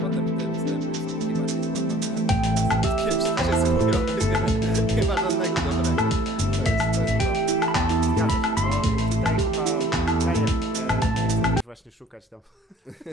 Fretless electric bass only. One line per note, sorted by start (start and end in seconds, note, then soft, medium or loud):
0.00 2.27 A1 medium
2.30 2.65 A1 medium
2.71 2.81 A1 medium
3.39 3.74 E2 medium
3.80 3.90 A2 medium
4.21 4.41 G1 medium
4.48 4.83 A1 medium
4.90 4.99 A1 medium
5.57 5.92 E2 loud
5.99 6.08 A2 medium
6.39 6.59 G1 medium
6.66 7.02 A1 medium
7.08 7.17 A1 medium
7.75 8.11 E2 loud
8.16 8.26 A2 medium
8.57 8.77 G1 medium
8.84 9.20 A1 medium
9.26 9.35 A1 medium
9.93 10.29 E2 loud
10.35 10.44 A2 medium
10.90 10.99 A1 medium
11.02 11.38 A1 medium
11.44 11.54 A1 medium